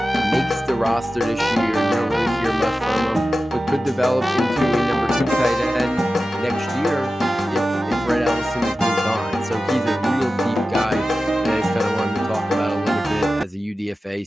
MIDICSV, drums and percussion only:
0, 0, Header, 1, 2, 480
1, 0, Start_track
1, 0, Key_signature, -3, "minor"
1, 0, Tempo, 353357
1, 1645, Time_signature, 4, 2, 24, 8
1, 18243, End_track
2, 0, Start_track
2, 0, Title_t, "Drums"
2, 196, Note_on_c, 9, 63, 105
2, 206, Note_on_c, 9, 68, 87
2, 213, Note_on_c, 9, 56, 83
2, 213, Note_on_c, 9, 70, 31
2, 332, Note_off_c, 9, 63, 0
2, 342, Note_off_c, 9, 68, 0
2, 349, Note_off_c, 9, 56, 0
2, 349, Note_off_c, 9, 70, 0
2, 436, Note_on_c, 9, 63, 37
2, 436, Note_on_c, 9, 64, 85
2, 444, Note_on_c, 9, 68, 113
2, 457, Note_on_c, 9, 70, 77
2, 572, Note_off_c, 9, 63, 0
2, 572, Note_off_c, 9, 64, 0
2, 580, Note_off_c, 9, 68, 0
2, 593, Note_off_c, 9, 70, 0
2, 673, Note_on_c, 9, 63, 39
2, 686, Note_on_c, 9, 56, 102
2, 693, Note_on_c, 9, 68, 70
2, 694, Note_on_c, 9, 70, 87
2, 809, Note_off_c, 9, 63, 0
2, 822, Note_off_c, 9, 56, 0
2, 828, Note_off_c, 9, 68, 0
2, 830, Note_off_c, 9, 70, 0
2, 919, Note_on_c, 9, 63, 35
2, 928, Note_on_c, 9, 56, 77
2, 937, Note_on_c, 9, 70, 30
2, 1055, Note_off_c, 9, 63, 0
2, 1063, Note_off_c, 9, 56, 0
2, 1073, Note_off_c, 9, 70, 0
2, 1155, Note_on_c, 9, 63, 84
2, 1162, Note_on_c, 9, 66, 76
2, 1162, Note_on_c, 9, 68, 109
2, 1169, Note_on_c, 9, 56, 77
2, 1170, Note_on_c, 9, 70, 31
2, 1291, Note_off_c, 9, 63, 0
2, 1298, Note_off_c, 9, 66, 0
2, 1298, Note_off_c, 9, 68, 0
2, 1305, Note_off_c, 9, 56, 0
2, 1306, Note_off_c, 9, 70, 0
2, 1398, Note_on_c, 9, 63, 37
2, 1407, Note_on_c, 9, 68, 87
2, 1408, Note_on_c, 9, 70, 74
2, 1534, Note_off_c, 9, 63, 0
2, 1543, Note_off_c, 9, 68, 0
2, 1544, Note_off_c, 9, 70, 0
2, 1640, Note_on_c, 9, 56, 116
2, 1646, Note_on_c, 9, 63, 35
2, 1652, Note_on_c, 9, 70, 91
2, 1775, Note_off_c, 9, 56, 0
2, 1781, Note_off_c, 9, 63, 0
2, 1788, Note_off_c, 9, 70, 0
2, 1884, Note_on_c, 9, 63, 34
2, 1885, Note_on_c, 9, 68, 87
2, 1898, Note_on_c, 9, 70, 30
2, 2020, Note_off_c, 9, 63, 0
2, 2021, Note_off_c, 9, 68, 0
2, 2034, Note_off_c, 9, 70, 0
2, 2123, Note_on_c, 9, 56, 78
2, 2125, Note_on_c, 9, 63, 99
2, 2125, Note_on_c, 9, 68, 108
2, 2132, Note_on_c, 9, 70, 30
2, 2259, Note_off_c, 9, 56, 0
2, 2261, Note_off_c, 9, 63, 0
2, 2261, Note_off_c, 9, 68, 0
2, 2268, Note_off_c, 9, 70, 0
2, 2358, Note_on_c, 9, 63, 36
2, 2360, Note_on_c, 9, 56, 75
2, 2370, Note_on_c, 9, 70, 72
2, 2494, Note_off_c, 9, 63, 0
2, 2495, Note_off_c, 9, 56, 0
2, 2506, Note_off_c, 9, 70, 0
2, 2601, Note_on_c, 9, 68, 92
2, 2604, Note_on_c, 9, 63, 40
2, 2605, Note_on_c, 9, 56, 100
2, 2611, Note_on_c, 9, 70, 93
2, 2737, Note_off_c, 9, 68, 0
2, 2740, Note_off_c, 9, 63, 0
2, 2741, Note_off_c, 9, 56, 0
2, 2747, Note_off_c, 9, 70, 0
2, 2843, Note_on_c, 9, 63, 35
2, 2853, Note_on_c, 9, 70, 29
2, 2979, Note_off_c, 9, 63, 0
2, 2989, Note_off_c, 9, 70, 0
2, 3076, Note_on_c, 9, 63, 87
2, 3084, Note_on_c, 9, 66, 74
2, 3084, Note_on_c, 9, 68, 101
2, 3087, Note_on_c, 9, 56, 77
2, 3095, Note_on_c, 9, 70, 30
2, 3212, Note_off_c, 9, 63, 0
2, 3220, Note_off_c, 9, 66, 0
2, 3220, Note_off_c, 9, 68, 0
2, 3223, Note_off_c, 9, 56, 0
2, 3231, Note_off_c, 9, 70, 0
2, 3319, Note_on_c, 9, 56, 73
2, 3330, Note_on_c, 9, 70, 81
2, 3455, Note_off_c, 9, 56, 0
2, 3466, Note_off_c, 9, 70, 0
2, 3557, Note_on_c, 9, 63, 38
2, 3558, Note_on_c, 9, 68, 105
2, 3561, Note_on_c, 9, 56, 119
2, 3563, Note_on_c, 9, 70, 90
2, 3693, Note_off_c, 9, 63, 0
2, 3694, Note_off_c, 9, 68, 0
2, 3697, Note_off_c, 9, 56, 0
2, 3699, Note_off_c, 9, 70, 0
2, 3791, Note_on_c, 9, 63, 36
2, 3813, Note_on_c, 9, 70, 31
2, 3927, Note_off_c, 9, 63, 0
2, 3949, Note_off_c, 9, 70, 0
2, 4027, Note_on_c, 9, 63, 105
2, 4039, Note_on_c, 9, 68, 91
2, 4048, Note_on_c, 9, 56, 83
2, 4058, Note_on_c, 9, 70, 29
2, 4163, Note_off_c, 9, 63, 0
2, 4174, Note_off_c, 9, 68, 0
2, 4184, Note_off_c, 9, 56, 0
2, 4194, Note_off_c, 9, 70, 0
2, 4277, Note_on_c, 9, 63, 37
2, 4277, Note_on_c, 9, 64, 93
2, 4281, Note_on_c, 9, 68, 105
2, 4288, Note_on_c, 9, 70, 72
2, 4413, Note_off_c, 9, 63, 0
2, 4413, Note_off_c, 9, 64, 0
2, 4417, Note_off_c, 9, 68, 0
2, 4424, Note_off_c, 9, 70, 0
2, 4517, Note_on_c, 9, 68, 73
2, 4521, Note_on_c, 9, 56, 112
2, 4528, Note_on_c, 9, 70, 85
2, 4653, Note_off_c, 9, 68, 0
2, 4657, Note_off_c, 9, 56, 0
2, 4664, Note_off_c, 9, 70, 0
2, 4755, Note_on_c, 9, 63, 36
2, 4767, Note_on_c, 9, 56, 73
2, 4770, Note_on_c, 9, 70, 31
2, 4891, Note_off_c, 9, 63, 0
2, 4903, Note_off_c, 9, 56, 0
2, 4906, Note_off_c, 9, 70, 0
2, 4989, Note_on_c, 9, 66, 79
2, 4989, Note_on_c, 9, 68, 112
2, 4995, Note_on_c, 9, 56, 76
2, 4996, Note_on_c, 9, 63, 83
2, 5009, Note_on_c, 9, 70, 33
2, 5125, Note_off_c, 9, 66, 0
2, 5125, Note_off_c, 9, 68, 0
2, 5131, Note_off_c, 9, 56, 0
2, 5132, Note_off_c, 9, 63, 0
2, 5144, Note_off_c, 9, 70, 0
2, 5227, Note_on_c, 9, 68, 93
2, 5241, Note_on_c, 9, 63, 38
2, 5250, Note_on_c, 9, 70, 74
2, 5363, Note_off_c, 9, 68, 0
2, 5377, Note_off_c, 9, 63, 0
2, 5386, Note_off_c, 9, 70, 0
2, 5478, Note_on_c, 9, 56, 110
2, 5483, Note_on_c, 9, 63, 35
2, 5485, Note_on_c, 9, 70, 97
2, 5614, Note_off_c, 9, 56, 0
2, 5618, Note_off_c, 9, 63, 0
2, 5621, Note_off_c, 9, 70, 0
2, 5710, Note_on_c, 9, 68, 81
2, 5718, Note_on_c, 9, 63, 37
2, 5725, Note_on_c, 9, 70, 30
2, 5846, Note_off_c, 9, 68, 0
2, 5854, Note_off_c, 9, 63, 0
2, 5861, Note_off_c, 9, 70, 0
2, 5952, Note_on_c, 9, 68, 113
2, 5955, Note_on_c, 9, 56, 81
2, 5955, Note_on_c, 9, 60, 95
2, 5958, Note_on_c, 9, 63, 112
2, 5969, Note_on_c, 9, 70, 29
2, 6087, Note_off_c, 9, 68, 0
2, 6091, Note_off_c, 9, 56, 0
2, 6091, Note_off_c, 9, 60, 0
2, 6094, Note_off_c, 9, 63, 0
2, 6105, Note_off_c, 9, 70, 0
2, 6108, Note_on_c, 9, 60, 75
2, 6197, Note_on_c, 9, 56, 74
2, 6201, Note_on_c, 9, 63, 37
2, 6206, Note_on_c, 9, 70, 72
2, 6244, Note_off_c, 9, 60, 0
2, 6268, Note_on_c, 9, 61, 106
2, 6333, Note_off_c, 9, 56, 0
2, 6337, Note_off_c, 9, 63, 0
2, 6342, Note_off_c, 9, 70, 0
2, 6404, Note_off_c, 9, 61, 0
2, 6427, Note_on_c, 9, 65, 86
2, 6427, Note_on_c, 9, 68, 89
2, 6431, Note_on_c, 9, 56, 113
2, 6431, Note_on_c, 9, 61, 84
2, 6439, Note_on_c, 9, 63, 41
2, 6448, Note_on_c, 9, 70, 86
2, 6563, Note_off_c, 9, 65, 0
2, 6563, Note_off_c, 9, 68, 0
2, 6567, Note_off_c, 9, 56, 0
2, 6567, Note_off_c, 9, 61, 0
2, 6575, Note_off_c, 9, 63, 0
2, 6584, Note_off_c, 9, 70, 0
2, 6669, Note_on_c, 9, 65, 75
2, 6685, Note_on_c, 9, 63, 34
2, 6695, Note_on_c, 9, 70, 29
2, 6805, Note_off_c, 9, 65, 0
2, 6821, Note_off_c, 9, 63, 0
2, 6830, Note_off_c, 9, 70, 0
2, 6912, Note_on_c, 9, 66, 104
2, 6912, Note_on_c, 9, 68, 114
2, 6916, Note_on_c, 9, 56, 77
2, 6916, Note_on_c, 9, 61, 98
2, 6917, Note_on_c, 9, 63, 90
2, 6931, Note_on_c, 9, 70, 33
2, 7048, Note_off_c, 9, 66, 0
2, 7048, Note_off_c, 9, 68, 0
2, 7052, Note_off_c, 9, 56, 0
2, 7052, Note_off_c, 9, 61, 0
2, 7053, Note_off_c, 9, 63, 0
2, 7067, Note_off_c, 9, 70, 0
2, 7067, Note_on_c, 9, 61, 111
2, 7153, Note_on_c, 9, 56, 71
2, 7157, Note_on_c, 9, 66, 99
2, 7175, Note_on_c, 9, 70, 76
2, 7203, Note_off_c, 9, 61, 0
2, 7230, Note_on_c, 9, 61, 83
2, 7289, Note_off_c, 9, 56, 0
2, 7293, Note_off_c, 9, 66, 0
2, 7311, Note_off_c, 9, 70, 0
2, 7366, Note_off_c, 9, 61, 0
2, 7391, Note_on_c, 9, 63, 38
2, 7393, Note_on_c, 9, 68, 104
2, 7397, Note_on_c, 9, 56, 112
2, 7415, Note_on_c, 9, 70, 98
2, 7527, Note_off_c, 9, 63, 0
2, 7528, Note_off_c, 9, 68, 0
2, 7533, Note_off_c, 9, 56, 0
2, 7551, Note_off_c, 9, 70, 0
2, 7640, Note_on_c, 9, 63, 36
2, 7654, Note_on_c, 9, 70, 32
2, 7776, Note_off_c, 9, 63, 0
2, 7790, Note_off_c, 9, 70, 0
2, 7875, Note_on_c, 9, 63, 112
2, 7876, Note_on_c, 9, 56, 77
2, 7880, Note_on_c, 9, 68, 86
2, 7894, Note_on_c, 9, 70, 29
2, 8011, Note_off_c, 9, 63, 0
2, 8012, Note_off_c, 9, 56, 0
2, 8016, Note_off_c, 9, 68, 0
2, 8030, Note_off_c, 9, 70, 0
2, 8115, Note_on_c, 9, 68, 113
2, 8122, Note_on_c, 9, 63, 37
2, 8122, Note_on_c, 9, 64, 86
2, 8130, Note_on_c, 9, 70, 71
2, 8251, Note_off_c, 9, 68, 0
2, 8257, Note_off_c, 9, 63, 0
2, 8257, Note_off_c, 9, 64, 0
2, 8266, Note_off_c, 9, 70, 0
2, 8354, Note_on_c, 9, 56, 108
2, 8359, Note_on_c, 9, 63, 38
2, 8359, Note_on_c, 9, 64, 84
2, 8361, Note_on_c, 9, 68, 75
2, 8372, Note_on_c, 9, 70, 88
2, 8490, Note_off_c, 9, 56, 0
2, 8495, Note_off_c, 9, 63, 0
2, 8495, Note_off_c, 9, 64, 0
2, 8497, Note_off_c, 9, 68, 0
2, 8508, Note_off_c, 9, 70, 0
2, 8590, Note_on_c, 9, 56, 73
2, 8592, Note_on_c, 9, 63, 36
2, 8612, Note_on_c, 9, 70, 28
2, 8726, Note_off_c, 9, 56, 0
2, 8728, Note_off_c, 9, 63, 0
2, 8748, Note_off_c, 9, 70, 0
2, 8829, Note_on_c, 9, 56, 78
2, 8835, Note_on_c, 9, 63, 85
2, 8835, Note_on_c, 9, 66, 78
2, 8835, Note_on_c, 9, 68, 111
2, 8855, Note_on_c, 9, 70, 33
2, 8965, Note_off_c, 9, 56, 0
2, 8970, Note_off_c, 9, 63, 0
2, 8971, Note_off_c, 9, 66, 0
2, 8971, Note_off_c, 9, 68, 0
2, 8990, Note_off_c, 9, 70, 0
2, 9068, Note_on_c, 9, 68, 90
2, 9073, Note_on_c, 9, 63, 36
2, 9090, Note_on_c, 9, 70, 78
2, 9204, Note_off_c, 9, 68, 0
2, 9209, Note_off_c, 9, 63, 0
2, 9226, Note_off_c, 9, 70, 0
2, 9302, Note_on_c, 9, 56, 112
2, 9314, Note_on_c, 9, 63, 34
2, 9329, Note_on_c, 9, 70, 88
2, 9438, Note_off_c, 9, 56, 0
2, 9450, Note_off_c, 9, 63, 0
2, 9465, Note_off_c, 9, 70, 0
2, 9548, Note_on_c, 9, 63, 34
2, 9549, Note_on_c, 9, 68, 80
2, 9564, Note_on_c, 9, 70, 31
2, 9684, Note_off_c, 9, 63, 0
2, 9685, Note_off_c, 9, 68, 0
2, 9699, Note_off_c, 9, 70, 0
2, 9785, Note_on_c, 9, 63, 106
2, 9791, Note_on_c, 9, 56, 83
2, 9793, Note_on_c, 9, 68, 107
2, 9805, Note_on_c, 9, 70, 31
2, 9921, Note_off_c, 9, 63, 0
2, 9927, Note_off_c, 9, 56, 0
2, 9929, Note_off_c, 9, 68, 0
2, 9941, Note_off_c, 9, 70, 0
2, 10024, Note_on_c, 9, 63, 37
2, 10034, Note_on_c, 9, 56, 77
2, 10050, Note_on_c, 9, 70, 73
2, 10160, Note_off_c, 9, 63, 0
2, 10170, Note_off_c, 9, 56, 0
2, 10186, Note_off_c, 9, 70, 0
2, 10266, Note_on_c, 9, 56, 112
2, 10270, Note_on_c, 9, 63, 37
2, 10271, Note_on_c, 9, 68, 94
2, 10282, Note_on_c, 9, 70, 80
2, 10402, Note_off_c, 9, 56, 0
2, 10406, Note_off_c, 9, 63, 0
2, 10407, Note_off_c, 9, 68, 0
2, 10418, Note_off_c, 9, 70, 0
2, 10499, Note_on_c, 9, 63, 36
2, 10530, Note_on_c, 9, 70, 31
2, 10635, Note_off_c, 9, 63, 0
2, 10666, Note_off_c, 9, 70, 0
2, 10741, Note_on_c, 9, 63, 88
2, 10752, Note_on_c, 9, 56, 78
2, 10753, Note_on_c, 9, 66, 73
2, 10753, Note_on_c, 9, 68, 112
2, 10769, Note_on_c, 9, 70, 33
2, 10877, Note_off_c, 9, 63, 0
2, 10888, Note_off_c, 9, 56, 0
2, 10889, Note_off_c, 9, 66, 0
2, 10889, Note_off_c, 9, 68, 0
2, 10905, Note_off_c, 9, 70, 0
2, 10982, Note_on_c, 9, 63, 75
2, 10994, Note_on_c, 9, 56, 69
2, 11001, Note_on_c, 9, 70, 77
2, 11117, Note_off_c, 9, 63, 0
2, 11130, Note_off_c, 9, 56, 0
2, 11137, Note_off_c, 9, 70, 0
2, 11228, Note_on_c, 9, 56, 116
2, 11228, Note_on_c, 9, 63, 37
2, 11236, Note_on_c, 9, 68, 108
2, 11244, Note_on_c, 9, 70, 95
2, 11363, Note_off_c, 9, 56, 0
2, 11364, Note_off_c, 9, 63, 0
2, 11371, Note_off_c, 9, 68, 0
2, 11380, Note_off_c, 9, 70, 0
2, 11472, Note_on_c, 9, 63, 35
2, 11489, Note_on_c, 9, 70, 32
2, 11608, Note_off_c, 9, 63, 0
2, 11624, Note_off_c, 9, 70, 0
2, 11711, Note_on_c, 9, 63, 101
2, 11713, Note_on_c, 9, 56, 84
2, 11716, Note_on_c, 9, 68, 88
2, 11727, Note_on_c, 9, 70, 29
2, 11847, Note_off_c, 9, 63, 0
2, 11849, Note_off_c, 9, 56, 0
2, 11851, Note_off_c, 9, 68, 0
2, 11863, Note_off_c, 9, 70, 0
2, 11941, Note_on_c, 9, 68, 106
2, 11960, Note_on_c, 9, 63, 36
2, 11960, Note_on_c, 9, 64, 88
2, 11969, Note_on_c, 9, 70, 77
2, 12077, Note_off_c, 9, 68, 0
2, 12095, Note_off_c, 9, 63, 0
2, 12095, Note_off_c, 9, 64, 0
2, 12105, Note_off_c, 9, 70, 0
2, 12191, Note_on_c, 9, 56, 110
2, 12197, Note_on_c, 9, 63, 37
2, 12197, Note_on_c, 9, 68, 72
2, 12205, Note_on_c, 9, 70, 84
2, 12327, Note_off_c, 9, 56, 0
2, 12333, Note_off_c, 9, 63, 0
2, 12333, Note_off_c, 9, 68, 0
2, 12341, Note_off_c, 9, 70, 0
2, 12434, Note_on_c, 9, 56, 79
2, 12434, Note_on_c, 9, 63, 33
2, 12454, Note_on_c, 9, 70, 28
2, 12570, Note_off_c, 9, 56, 0
2, 12570, Note_off_c, 9, 63, 0
2, 12590, Note_off_c, 9, 70, 0
2, 12673, Note_on_c, 9, 56, 78
2, 12675, Note_on_c, 9, 63, 85
2, 12678, Note_on_c, 9, 66, 76
2, 12678, Note_on_c, 9, 68, 115
2, 12697, Note_on_c, 9, 70, 33
2, 12809, Note_off_c, 9, 56, 0
2, 12811, Note_off_c, 9, 63, 0
2, 12814, Note_off_c, 9, 66, 0
2, 12814, Note_off_c, 9, 68, 0
2, 12833, Note_off_c, 9, 70, 0
2, 12911, Note_on_c, 9, 68, 92
2, 12929, Note_on_c, 9, 63, 37
2, 12930, Note_on_c, 9, 70, 74
2, 13047, Note_off_c, 9, 68, 0
2, 13064, Note_off_c, 9, 63, 0
2, 13066, Note_off_c, 9, 70, 0
2, 13158, Note_on_c, 9, 56, 120
2, 13165, Note_on_c, 9, 63, 35
2, 13171, Note_on_c, 9, 70, 89
2, 13294, Note_off_c, 9, 56, 0
2, 13301, Note_off_c, 9, 63, 0
2, 13307, Note_off_c, 9, 70, 0
2, 13392, Note_on_c, 9, 68, 83
2, 13407, Note_on_c, 9, 63, 36
2, 13407, Note_on_c, 9, 70, 29
2, 13528, Note_off_c, 9, 68, 0
2, 13543, Note_off_c, 9, 63, 0
2, 13543, Note_off_c, 9, 70, 0
2, 13625, Note_on_c, 9, 68, 109
2, 13638, Note_on_c, 9, 56, 77
2, 13639, Note_on_c, 9, 63, 97
2, 13647, Note_on_c, 9, 70, 30
2, 13761, Note_off_c, 9, 68, 0
2, 13774, Note_off_c, 9, 56, 0
2, 13774, Note_off_c, 9, 63, 0
2, 13783, Note_off_c, 9, 70, 0
2, 13875, Note_on_c, 9, 56, 79
2, 13880, Note_on_c, 9, 70, 79
2, 13884, Note_on_c, 9, 63, 36
2, 14011, Note_off_c, 9, 56, 0
2, 14016, Note_off_c, 9, 70, 0
2, 14019, Note_off_c, 9, 63, 0
2, 14110, Note_on_c, 9, 65, 91
2, 14110, Note_on_c, 9, 68, 88
2, 14113, Note_on_c, 9, 56, 108
2, 14121, Note_on_c, 9, 63, 36
2, 14124, Note_on_c, 9, 70, 86
2, 14245, Note_off_c, 9, 65, 0
2, 14245, Note_off_c, 9, 68, 0
2, 14249, Note_off_c, 9, 56, 0
2, 14257, Note_off_c, 9, 63, 0
2, 14260, Note_off_c, 9, 70, 0
2, 14340, Note_on_c, 9, 66, 88
2, 14351, Note_on_c, 9, 60, 86
2, 14354, Note_on_c, 9, 63, 37
2, 14364, Note_on_c, 9, 70, 30
2, 14476, Note_off_c, 9, 66, 0
2, 14486, Note_off_c, 9, 60, 0
2, 14490, Note_off_c, 9, 63, 0
2, 14500, Note_off_c, 9, 70, 0
2, 14582, Note_on_c, 9, 66, 73
2, 14582, Note_on_c, 9, 68, 109
2, 14592, Note_on_c, 9, 63, 81
2, 14601, Note_on_c, 9, 70, 31
2, 14602, Note_on_c, 9, 56, 77
2, 14602, Note_on_c, 9, 60, 92
2, 14718, Note_off_c, 9, 66, 0
2, 14718, Note_off_c, 9, 68, 0
2, 14727, Note_off_c, 9, 63, 0
2, 14737, Note_off_c, 9, 70, 0
2, 14738, Note_off_c, 9, 56, 0
2, 14738, Note_off_c, 9, 60, 0
2, 14816, Note_on_c, 9, 66, 116
2, 14831, Note_on_c, 9, 70, 71
2, 14832, Note_on_c, 9, 63, 73
2, 14833, Note_on_c, 9, 56, 66
2, 14833, Note_on_c, 9, 61, 86
2, 14952, Note_off_c, 9, 66, 0
2, 14967, Note_off_c, 9, 63, 0
2, 14967, Note_off_c, 9, 70, 0
2, 14969, Note_off_c, 9, 56, 0
2, 14969, Note_off_c, 9, 61, 0
2, 15069, Note_on_c, 9, 68, 107
2, 15076, Note_on_c, 9, 70, 87
2, 15077, Note_on_c, 9, 56, 122
2, 15081, Note_on_c, 9, 63, 37
2, 15205, Note_off_c, 9, 68, 0
2, 15211, Note_off_c, 9, 70, 0
2, 15212, Note_off_c, 9, 56, 0
2, 15217, Note_off_c, 9, 63, 0
2, 15313, Note_on_c, 9, 70, 31
2, 15321, Note_on_c, 9, 63, 35
2, 15449, Note_off_c, 9, 70, 0
2, 15457, Note_off_c, 9, 63, 0
2, 15545, Note_on_c, 9, 68, 85
2, 15556, Note_on_c, 9, 56, 77
2, 15557, Note_on_c, 9, 63, 105
2, 15560, Note_on_c, 9, 70, 30
2, 15681, Note_off_c, 9, 68, 0
2, 15692, Note_off_c, 9, 56, 0
2, 15693, Note_off_c, 9, 63, 0
2, 15696, Note_off_c, 9, 70, 0
2, 15779, Note_on_c, 9, 68, 110
2, 15803, Note_on_c, 9, 70, 75
2, 15806, Note_on_c, 9, 63, 36
2, 15806, Note_on_c, 9, 64, 86
2, 15915, Note_off_c, 9, 68, 0
2, 15938, Note_off_c, 9, 70, 0
2, 15941, Note_off_c, 9, 63, 0
2, 15941, Note_off_c, 9, 64, 0
2, 16031, Note_on_c, 9, 56, 104
2, 16031, Note_on_c, 9, 68, 73
2, 16037, Note_on_c, 9, 70, 87
2, 16039, Note_on_c, 9, 63, 38
2, 16166, Note_off_c, 9, 68, 0
2, 16167, Note_off_c, 9, 56, 0
2, 16173, Note_off_c, 9, 70, 0
2, 16174, Note_off_c, 9, 63, 0
2, 16280, Note_on_c, 9, 56, 73
2, 16283, Note_on_c, 9, 70, 32
2, 16288, Note_on_c, 9, 63, 35
2, 16416, Note_off_c, 9, 56, 0
2, 16419, Note_off_c, 9, 70, 0
2, 16424, Note_off_c, 9, 63, 0
2, 16513, Note_on_c, 9, 56, 74
2, 16522, Note_on_c, 9, 63, 87
2, 16522, Note_on_c, 9, 66, 74
2, 16522, Note_on_c, 9, 68, 107
2, 16528, Note_on_c, 9, 70, 31
2, 16648, Note_off_c, 9, 56, 0
2, 16658, Note_off_c, 9, 63, 0
2, 16658, Note_off_c, 9, 66, 0
2, 16658, Note_off_c, 9, 68, 0
2, 16664, Note_off_c, 9, 70, 0
2, 16763, Note_on_c, 9, 63, 38
2, 16763, Note_on_c, 9, 68, 89
2, 16766, Note_on_c, 9, 70, 75
2, 16898, Note_off_c, 9, 63, 0
2, 16898, Note_off_c, 9, 68, 0
2, 16901, Note_off_c, 9, 70, 0
2, 16994, Note_on_c, 9, 56, 120
2, 17003, Note_on_c, 9, 70, 89
2, 17014, Note_on_c, 9, 63, 35
2, 17130, Note_off_c, 9, 56, 0
2, 17139, Note_off_c, 9, 70, 0
2, 17150, Note_off_c, 9, 63, 0
2, 17243, Note_on_c, 9, 68, 83
2, 17248, Note_on_c, 9, 70, 29
2, 17250, Note_on_c, 9, 63, 34
2, 17379, Note_off_c, 9, 68, 0
2, 17384, Note_off_c, 9, 70, 0
2, 17386, Note_off_c, 9, 63, 0
2, 17477, Note_on_c, 9, 56, 80
2, 17484, Note_on_c, 9, 68, 107
2, 17486, Note_on_c, 9, 63, 98
2, 17490, Note_on_c, 9, 70, 31
2, 17612, Note_off_c, 9, 56, 0
2, 17620, Note_off_c, 9, 68, 0
2, 17621, Note_off_c, 9, 63, 0
2, 17626, Note_off_c, 9, 70, 0
2, 17723, Note_on_c, 9, 63, 36
2, 17724, Note_on_c, 9, 56, 77
2, 17728, Note_on_c, 9, 70, 75
2, 17859, Note_off_c, 9, 63, 0
2, 17860, Note_off_c, 9, 56, 0
2, 17864, Note_off_c, 9, 70, 0
2, 17963, Note_on_c, 9, 70, 84
2, 17965, Note_on_c, 9, 68, 88
2, 17966, Note_on_c, 9, 56, 108
2, 17966, Note_on_c, 9, 63, 36
2, 18098, Note_off_c, 9, 70, 0
2, 18101, Note_off_c, 9, 56, 0
2, 18101, Note_off_c, 9, 68, 0
2, 18102, Note_off_c, 9, 63, 0
2, 18243, End_track
0, 0, End_of_file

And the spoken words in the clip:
makes the roster this year. You don't really hear much from him, but could develop into a number two tight end next year if if Rhett Ellison has moved on. So he's a real deep guy that I just kind of wanted to talk about a little bit as a UDFA